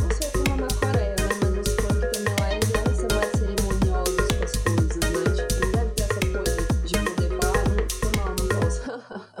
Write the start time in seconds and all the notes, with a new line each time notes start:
Already playing: G#1
0.10 percussion blips
0.22 F#1, closed hi-hat, ride, shaker
0.34 G#1 F#4, cross-stick, shaker
0.45 D#1, finger snap, kick, shaker
0.58 G#4, percussion blips
0.69 G#1, closed hi-hat, ride, shaker
0.82 G#2 G#4, cross-stick, shaker
0.94 B4, kick, percussion blips, shaker
1.18 G#1 G#3 D#4 D#5, closed hi-hat, ride, shaker
1.30 cross-stick, shaker
1.42 F#4, kick, percussion blips, shaker
1.66 G#1 G#4, closed hi-hat, ride, shaker
1.78 G#1, cross-stick, percussion blips, shaker
1.89 G#4, kick, shaker
2.02 B4
2.14 closed hi-hat, ride, shaker
2.26 cross-stick, mid tom, percussion blips, shaker
2.38 D#5, finger snap, kick, shaker
2.50 G#3 D#4 D#5
2.62 G#2, closed hi-hat, ride, percussion blips, shaker
2.74 G#1 G#3 D#4 G#4 D#5, cross-stick, shaker
2.86 G#4, kick, shaker
2.98 F#4
3.10 G#1 G#3 D#4 G#4 D#5, closed hi-hat, ride, shaker
3.22 B4, cross-stick, percussion blips, shaker
3.34 kick, shaker
3.58 G#1, closed hi-hat, ride, percussion blips, shaker
3.70 G#1, cross-stick, shaker
3.82 kick, shaker
3.94 G#4
4.06 F#1 F#4, closed hi-hat, ride, percussion blips, shaker
4.18 G#1 G#4, cross-stick, shaker
4.30 D#1 B4, finger snap, kick, shaker
4.42 percussion blips
4.54 G#1, closed hi-hat, ride, shaker
4.66 G#2, cross-stick, shaker
4.78 kick, shaker
4.90 percussion blips
5.02 G#1 G#3 D#4 G#4 D#5, closed hi-hat, ride, shaker
5.14 F#4, cross-stick, shaker
5.26 G#4, kick, percussion blips, shaker
5.38 B4
5.50 G#1, closed hi-hat, ride, shaker
5.62 G#1, cross-stick, shaker
5.74 kick, percussion blips, shaker
5.97 G#1, closed hi-hat, ride, shaker
6.10 G#4, cross-stick, mid tom, percussion blips, shaker
6.21 G#1 F#4, finger snap, kick, shaker
6.34 G#4
6.46 A#1 B4, closed hi-hat, ride, shaker
6.58 F#1, cross-stick, percussion blips, shaker
6.69 kick, shaker
6.94 G#1 G#3 D#4 D#5, closed hi-hat, ride, percussion blips, shaker
7.06 cross-stick, shaker
7.18 G#4, kick, shaker
7.30 F#4
7.42 G#1 G#4, closed hi-hat, ride, percussion blips, shaker
7.54 G#1 B4, cross-stick, shaker
7.66 kick, shaker
7.78 percussion blips
7.90 F#1, closed hi-hat, ride, shaker
8.02 G#1, cross-stick, shaker
8.14 D#1, finger snap, kick
8.26 G#4, percussion blips
8.38 G#1 F#4, closed hi-hat, ride, shaker
8.50 G#2 G#4, cross-stick, shaker
8.62 B4, kick, percussion blips, shaker